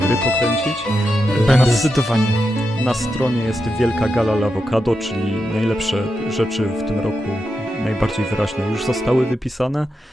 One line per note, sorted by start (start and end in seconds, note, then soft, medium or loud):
0.01 0.09 D4 medium
0.01 0.22 A4 loud
0.01 0.23 A5 loud
0.21 0.44 E5 loud
0.21 0.44 E6 loud
0.42 0.51 D4 medium
0.42 0.62 D5 loud
0.42 0.66 D6 loud
0.63 0.71 C#5 loud
0.63 0.85 C#6 loud
0.84 1.20 G#2 loud
0.84 0.92 B4 loud
0.84 1.05 B5 loud
1.06 1.26 C#5 loud
1.06 1.14 C#6 loud
1.27 1.36 D4 medium
1.27 1.49 B4 loud
1.27 1.51 B5 loud
1.47 1.70 F#5 medium
1.47 1.73 F#6 loud
1.68 1.78 D4 medium
1.68 1.92 E5 medium
1.68 1.92 E6 loud
1.91 2.12 D5 loud
1.91 2.13 D6 loud
2.12 2.48 A2 medium
2.12 2.33 A4 medium
2.12 2.37 A5 loud
2.33 2.55 B4 medium
2.33 2.57 B5 medium
2.56 2.64 C#4 medium
2.56 2.79 A4 medium
2.56 2.76 A5 medium
2.77 2.88 E5 medium
2.77 2.88 E6 loud
2.88 2.99 C#5 medium
2.88 2.93 C#6 medium
2.99 3.37 D2 medium
2.99 3.08 B3 medium
2.99 3.07 B4 medium
2.99 3.23 B5 loud
3.22 3.47 A4 medium
3.22 3.46 A5 medium
3.45 3.85 E2 medium
3.45 4.64 G#4 medium
3.45 4.63 G#5 medium
3.93 4.18 B3 medium
4.16 4.41 D4 medium
4.39 4.64 C#4 medium
4.63 4.86 B3 medium
4.86 7.42 A3 medium
4.86 5.07 E4 medium
4.86 5.28 C#5 medium
4.86 5.27 E5 medium
5.09 5.30 F#4 medium
5.30 5.53 E4 medium
5.30 5.73 C#5 soft
5.30 5.73 E5 medium
5.51 5.74 B4 medium
5.73 5.96 A4 medium
5.73 6.20 C#5 medium
5.73 6.17 E5 medium
5.94 6.18 G#4 medium
6.16 6.37 F#4 medium
6.16 6.60 E5 soft
6.16 6.60 G#5 soft
6.38 6.61 E4 medium
6.59 7.25 D4 medium
6.59 7.45 E5 medium
6.59 7.48 G#5 medium
7.24 7.48 F#4 medium
7.46 8.71 C#4 medium
7.46 7.69 E4 medium
7.46 7.87 E5 medium
7.46 7.89 A5 medium
7.67 7.88 F#4 medium
7.88 8.12 E4 medium
7.88 8.29 E5 medium
7.88 8.31 A5 medium
8.10 8.33 B4 medium
8.30 8.52 A4 medium
8.30 8.72 E5 medium
8.30 8.73 A5 medium
8.53 8.76 G#4 medium
8.74 9.35 A3 medium
8.74 8.97 F#4 medium
8.74 9.16 E5 medium
8.74 9.16 A5 medium
8.96 9.18 E4 medium
9.16 9.35 C#4 medium
9.16 9.35 E5 medium
9.16 9.35 A5 medium